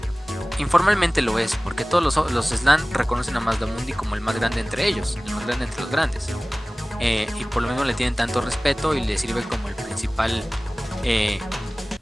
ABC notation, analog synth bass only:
X:1
M:4/4
L:1/16
Q:1/4=120
K:F#dor
V:1 name="Analog synth bass" clef=bass
F,,, z2 F,,,4 F,,,3 F,,, z4 z | z C,,2 F,,,4 F,,,3 z F,,,4- F,,, | G,,, z2 G,,,4 G,,,3 G,,, z4 z | z D,,2 G,,,4 G,,,3 z G,,,4- G,,, |
F,,, z2 F,,,4 F,,,3 F,,, z4 z | z C,,2 F,,,4 F,,,3 z F,,,4- F,,, |]